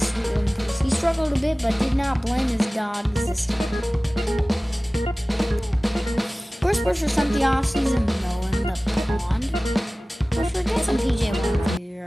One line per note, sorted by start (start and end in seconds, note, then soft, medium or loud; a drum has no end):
0.00 0.21 A#1 loud
0.00 snare loud
0.00 closed hi-hat medium
0.14 snare soft
0.24 0.77 A#1 loud
0.24 0.67 A#4 medium
0.24 closed hi-hat medium
0.36 kick loud
0.47 kick loud
0.47 closed hi-hat medium
0.58 snare soft
0.68 0.76 C#5 medium
0.68 closed hi-hat medium
0.80 0.99 D#2 loud
0.80 0.87 C#5 medium
0.80 kick medium
0.91 snare loud
0.91 open hi-hat medium
1.03 1.33 A#1 loud
1.14 closed hi-hat medium
1.25 closed hi-hat soft
1.35 1.54 A#1 medium
1.35 kick loud
1.35 closed hi-hat medium
1.58 2.00 A#1 loud
1.58 closed hi-hat medium
1.69 snare soft
1.80 snare loud
1.80 closed hi-hat medium
1.92 kick medium
2.03 2.57 A#1 loud
2.03 closed hi-hat medium
2.15 kick medium
2.26 closed hi-hat medium
2.37 snare soft
2.48 closed hi-hat medium
2.60 snare loud
2.71 closed hi-hat medium
2.94 closed hi-hat medium
3.05 kick medium
3.15 3.34 A#1 medium
3.15 3.26 A#3 medium
3.15 kick loud
3.15 closed hi-hat medium
3.27 3.32 F4 loud
3.38 3.80 A#1 loud
3.38 closed hi-hat medium
3.49 snare soft
3.60 3.65 D#4 loud
3.60 snare loud
3.60 closed hi-hat medium
3.72 3.80 G#3 medium
3.72 snare soft
3.82 4.36 A#1 loud
3.82 4.25 A#4 medium
3.82 closed hi-hat medium
3.94 kick medium
4.04 kick loud
4.04 closed hi-hat medium
4.16 4.21 F4 loud
4.16 snare soft
4.27 4.38 A#3 medium
4.27 4.45 G#4 medium
4.27 closed hi-hat medium
4.39 4.57 D#2 loud
4.39 kick loud
4.50 snare loud
4.50 open hi-hat medium
4.61 4.92 A#1 loud
4.72 closed hi-hat medium
4.84 closed hi-hat soft
4.94 5.13 A#1 medium
4.94 5.05 A#3 medium
4.94 kick loud
4.94 closed hi-hat medium
5.06 5.11 F4 loud
5.17 5.59 A#1 loud
5.17 closed hi-hat medium
5.29 snare soft
5.39 5.44 D#4 loud
5.39 5.73 A#4 medium
5.39 snare loud
5.39 closed hi-hat medium
5.51 5.59 G#3 loud
5.51 kick medium
5.62 6.15 A#1 loud
5.62 closed hi-hat medium
5.73 kick loud
5.83 snare loud
5.83 closed hi-hat medium
5.95 6.00 F4 loud
5.95 snare loud
5.95 closed hi-hat medium
6.06 6.17 A#3 medium
6.06 closed hi-hat medium
6.18 snare loud
6.29 closed hi-hat medium
6.52 closed hi-hat medium
6.62 kick medium
6.73 6.92 A#1 medium
6.73 6.84 A#3 medium
6.73 kick loud
6.73 closed hi-hat medium
6.85 6.90 F4 loud
6.95 7.38 A#1 loud
6.95 closed hi-hat medium
7.07 snare soft
7.17 7.23 D#4 loud
7.17 snare loud
7.17 closed hi-hat medium
7.30 7.38 G#3 loud
7.30 snare soft
7.40 7.94 A#1 loud
7.40 7.83 A#4 medium
7.40 closed hi-hat medium
7.53 kick loud
7.63 kick loud
7.63 closed hi-hat medium
7.74 7.79 F4 medium
7.74 snare soft
7.85 7.97 A#3 medium
7.85 7.93 C#5 medium
7.85 closed hi-hat medium
7.97 8.15 D#2 loud
7.97 8.04 C#5 medium
7.97 kick medium
8.08 snare loud
8.08 open hi-hat medium
8.20 8.50 A#1 loud
8.30 closed hi-hat medium
8.42 closed hi-hat soft
8.52 8.71 A#1 loud
8.52 8.63 A#3 medium
8.52 kick loud
8.52 closed hi-hat medium
8.64 8.69 F4 loud
8.75 9.17 A#1 loud
8.75 closed hi-hat medium
8.86 snare soft
8.97 9.02 D#4 loud
8.97 snare loud
8.97 closed hi-hat medium
9.09 9.17 G#3 loud
9.09 kick medium
9.19 9.73 A#1 loud
9.19 closed hi-hat medium
9.31 kick loud
9.42 closed hi-hat medium
9.54 9.58 F4 loud
9.54 snare soft
9.65 9.76 A#3 medium
9.65 closed hi-hat medium
9.76 snare loud
9.87 closed hi-hat medium
10.10 closed hi-hat medium
10.21 kick medium
10.31 10.50 A#1 loud
10.31 10.42 A#3 medium
10.31 kick loud
10.31 closed hi-hat medium
10.31 riser medium
10.43 10.48 F4 loud
10.54 10.96 A#1 loud
10.54 closed hi-hat medium
10.66 snare soft
10.76 10.81 D#4 loud
10.76 snare loud
10.76 closed hi-hat medium
10.87 10.96 G#3 loud
10.87 snare soft
10.98 11.52 A#1 loud
10.98 11.41 A#4 medium
10.98 closed hi-hat medium
11.10 kick loud
11.21 kick loud
11.21 closed hi-hat medium
11.33 11.38 F4 loud
11.33 snare soft
11.43 11.55 A#3 medium
11.43 11.62 G#4 medium
11.43 closed hi-hat medium
11.55 11.73 D#2 loud
11.55 kick medium
11.66 snare loud
11.66 open hi-hat medium